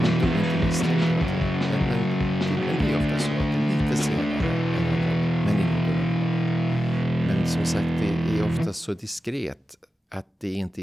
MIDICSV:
0, 0, Header, 1, 3, 480
1, 0, Start_track
1, 0, Tempo, 397088
1, 1461, Time_signature, 4, 2, 24, 8
1, 4351, Tempo, 402955
1, 12797, End_track
2, 0, Start_track
2, 0, Title_t, "Distorted electric guitar"
2, 0, Program_c, 0, 30
2, 0, Note_on_c, 0, 40, 97
2, 0, Note_on_c, 0, 47, 93
2, 0, Note_on_c, 0, 52, 115
2, 239, Note_off_c, 0, 52, 0
2, 249, Note_off_c, 0, 40, 0
2, 254, Note_on_c, 0, 52, 96
2, 265, Note_off_c, 0, 47, 0
2, 288, Note_on_c, 0, 47, 84
2, 312, Note_on_c, 0, 40, 78
2, 962, Note_off_c, 0, 40, 0
2, 962, Note_off_c, 0, 52, 0
2, 976, Note_on_c, 0, 40, 81
2, 979, Note_off_c, 0, 47, 0
2, 1006, Note_on_c, 0, 47, 97
2, 1028, Note_on_c, 0, 52, 98
2, 1440, Note_off_c, 0, 40, 0
2, 1445, Note_on_c, 0, 42, 99
2, 1459, Note_off_c, 0, 47, 0
2, 1470, Note_off_c, 0, 52, 0
2, 1481, Note_on_c, 0, 49, 102
2, 1508, Note_on_c, 0, 54, 116
2, 3093, Note_off_c, 0, 54, 0
2, 3107, Note_on_c, 0, 54, 88
2, 3120, Note_off_c, 0, 42, 0
2, 3130, Note_off_c, 0, 49, 0
2, 3145, Note_on_c, 0, 49, 79
2, 3164, Note_on_c, 0, 42, 75
2, 3352, Note_off_c, 0, 54, 0
2, 3358, Note_off_c, 0, 49, 0
2, 3363, Note_on_c, 0, 50, 94
2, 3381, Note_off_c, 0, 42, 0
2, 3397, Note_on_c, 0, 57, 96
2, 3425, Note_on_c, 0, 62, 98
2, 5034, Note_off_c, 0, 62, 0
2, 5043, Note_off_c, 0, 50, 0
2, 5048, Note_on_c, 0, 62, 76
2, 5060, Note_off_c, 0, 57, 0
2, 5078, Note_on_c, 0, 57, 80
2, 5111, Note_on_c, 0, 50, 62
2, 5283, Note_off_c, 0, 62, 0
2, 5298, Note_off_c, 0, 57, 0
2, 5300, Note_on_c, 0, 40, 89
2, 5314, Note_off_c, 0, 50, 0
2, 5320, Note_on_c, 0, 47, 84
2, 5347, Note_on_c, 0, 52, 92
2, 10273, Note_off_c, 0, 40, 0
2, 10293, Note_off_c, 0, 47, 0
2, 10320, Note_off_c, 0, 52, 0
2, 12797, End_track
3, 0, Start_track
3, 0, Title_t, "Drums"
3, 42, Note_on_c, 9, 49, 88
3, 46, Note_on_c, 9, 38, 117
3, 163, Note_off_c, 9, 49, 0
3, 167, Note_off_c, 9, 38, 0
3, 275, Note_on_c, 9, 49, 69
3, 278, Note_on_c, 9, 36, 93
3, 396, Note_off_c, 9, 49, 0
3, 398, Note_off_c, 9, 36, 0
3, 521, Note_on_c, 9, 49, 99
3, 642, Note_off_c, 9, 49, 0
3, 755, Note_on_c, 9, 49, 74
3, 756, Note_on_c, 9, 36, 93
3, 875, Note_off_c, 9, 49, 0
3, 877, Note_off_c, 9, 36, 0
3, 1001, Note_on_c, 9, 38, 71
3, 1122, Note_off_c, 9, 38, 0
3, 1225, Note_on_c, 9, 38, 98
3, 1346, Note_off_c, 9, 38, 0
3, 1456, Note_on_c, 9, 46, 75
3, 1465, Note_on_c, 9, 36, 102
3, 1577, Note_off_c, 9, 46, 0
3, 1586, Note_off_c, 9, 36, 0
3, 1707, Note_on_c, 9, 36, 87
3, 1709, Note_on_c, 9, 46, 49
3, 1828, Note_off_c, 9, 36, 0
3, 1830, Note_off_c, 9, 46, 0
3, 1939, Note_on_c, 9, 46, 62
3, 1943, Note_on_c, 9, 38, 100
3, 2060, Note_off_c, 9, 46, 0
3, 2064, Note_off_c, 9, 38, 0
3, 2183, Note_on_c, 9, 46, 53
3, 2186, Note_on_c, 9, 36, 91
3, 2303, Note_off_c, 9, 46, 0
3, 2307, Note_off_c, 9, 36, 0
3, 2429, Note_on_c, 9, 46, 69
3, 2549, Note_off_c, 9, 46, 0
3, 2655, Note_on_c, 9, 46, 50
3, 2666, Note_on_c, 9, 36, 75
3, 2776, Note_off_c, 9, 46, 0
3, 2786, Note_off_c, 9, 36, 0
3, 2902, Note_on_c, 9, 46, 66
3, 2905, Note_on_c, 9, 38, 105
3, 3023, Note_off_c, 9, 46, 0
3, 3026, Note_off_c, 9, 38, 0
3, 3137, Note_on_c, 9, 46, 50
3, 3258, Note_off_c, 9, 46, 0
3, 3375, Note_on_c, 9, 46, 73
3, 3387, Note_on_c, 9, 36, 115
3, 3496, Note_off_c, 9, 46, 0
3, 3508, Note_off_c, 9, 36, 0
3, 3618, Note_on_c, 9, 46, 54
3, 3628, Note_on_c, 9, 36, 86
3, 3739, Note_off_c, 9, 46, 0
3, 3749, Note_off_c, 9, 36, 0
3, 3857, Note_on_c, 9, 46, 72
3, 3861, Note_on_c, 9, 38, 100
3, 3978, Note_off_c, 9, 46, 0
3, 3982, Note_off_c, 9, 38, 0
3, 4095, Note_on_c, 9, 46, 52
3, 4109, Note_on_c, 9, 36, 81
3, 4216, Note_off_c, 9, 46, 0
3, 4230, Note_off_c, 9, 36, 0
3, 4346, Note_on_c, 9, 46, 75
3, 4465, Note_off_c, 9, 46, 0
3, 4590, Note_on_c, 9, 46, 52
3, 4592, Note_on_c, 9, 36, 78
3, 4709, Note_off_c, 9, 46, 0
3, 4711, Note_off_c, 9, 36, 0
3, 4809, Note_on_c, 9, 46, 73
3, 4813, Note_on_c, 9, 38, 98
3, 4929, Note_off_c, 9, 46, 0
3, 4932, Note_off_c, 9, 38, 0
3, 5057, Note_on_c, 9, 46, 48
3, 5176, Note_off_c, 9, 46, 0
3, 5307, Note_on_c, 9, 57, 76
3, 5308, Note_on_c, 9, 36, 110
3, 5426, Note_off_c, 9, 57, 0
3, 5427, Note_off_c, 9, 36, 0
3, 6026, Note_on_c, 9, 37, 59
3, 6145, Note_off_c, 9, 37, 0
3, 12797, End_track
0, 0, End_of_file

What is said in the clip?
man då inte misstänker någonting. Men, men, det, men det är ofta så att det är lite senare än normalt, men inom det normala. Men som sagt, det är ofta så diskret att det inte